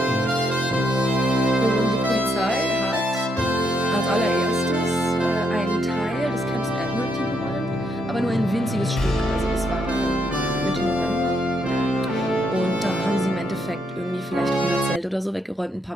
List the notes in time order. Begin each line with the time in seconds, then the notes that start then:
Already playing: F1 C3 F3 A3 C4 F4 C5
0.27 F5
0.50 C5
0.70 C2 C3 G3 C4 E4 C5
2.04 E5
2.48 C3 G3 C4 E4 E5
2.92 A5
3.15 E5
3.36 F2 C3 A3 C4 F4 C5
4.73 A4
5.17 C3 A3 C4 F4 C5
5.65 C5
5.89 A4
6.11 C2 C3 G3 D4 E4 G4 D5
6.20 C3
6.29 C3
6.36 C3
6.44 C3
6.52 C3
6.60 C3
6.68 C3
6.84 C3
6.92 C3
7.00 C3
7.16 C3
7.24 C3
7.32 C3
7.39 C3
7.47 C3
7.55 C3
7.63 C3
7.71 C3
7.79 C3
7.87 C3
7.95 C3
8.02 C3
8.10 C3
8.19 C3
8.26 C3
8.35 C3
8.43 C3
8.51 C3
8.60 C3
8.67 C3
8.75 C3
8.83 C3
8.96 A1 A2 C3 A3 F4 A4 D5, concert bass drum, crash
9.87 C2 C3 C4 C5
10.31 D2 D3 D4 D5
10.76 F2 F3 F4 F5
11.64 C2 C3 C4 C5
12.09 A1 A2 A3 A4
12.54 A1 A2 A3 A4
14.32 C#2 C#3 F3 G#3 C#4 F4 C#5